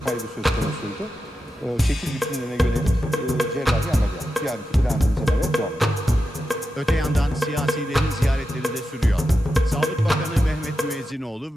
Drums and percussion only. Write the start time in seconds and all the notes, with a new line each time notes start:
0.07 cross-stick, shaker
0.19 shaker
0.45 kick, cross-stick, clap, low conga, shaker
0.61 high conga, shaker
1.79 kick, crash, low conga, shaker
2.06 high conga, shaker
2.22 cross-stick, shaker
2.33 shaker
2.60 kick, cross-stick, low conga, shaker
2.76 high conga, shaker
2.86 kick, low conga, shaker
3.03 high conga
3.12 cross-stick, shaker
3.29 high conga, shaker
3.40 cross-stick, shaker
3.67 kick, cross-stick, clap, mid tom, high conga, shaker
3.82 shaker
3.94 kick, low conga, shaker
4.20 high conga, shaker
4.36 cross-stick, shaker
4.48 shaker
4.74 kick, low conga, shaker
4.90 high conga, shaker
5.01 kick, low conga, shaker
5.17 high conga
5.27 kick, cross-stick, shaker
5.43 high conga, shaker
5.54 cross-stick, shaker
5.81 cross-stick, clap, mid tom, high conga, shaker
5.96 shaker
6.08 kick, low conga, shaker
6.35 high conga, shaker
6.50 cross-stick, shaker
6.62 shaker
6.88 kick, cross-stick, low conga, shaker
7.04 high conga, shaker
7.15 kick, low conga, shaker
7.31 high conga
7.41 cross-stick, shaker
7.57 high conga, shaker
7.68 cross-stick, shaker
7.95 kick, cross-stick, clap, mid tom, high conga, shaker
8.11 shaker
8.22 kick, low conga, shaker
8.49 high conga, shaker
8.65 cross-stick, shaker
8.76 shaker
9.03 kick, low conga, shaker
9.18 high conga, shaker
9.29 kick, low conga, shaker
9.46 high conga
9.55 kick, cross-stick, shaker
9.71 high conga, shaker
9.83 cross-stick, shaker
9.98 mid tom
10.10 cross-stick, clap, high conga, shaker
10.25 shaker
10.36 kick, low conga, shaker
10.63 high conga, shaker
10.79 cross-stick, shaker
10.91 shaker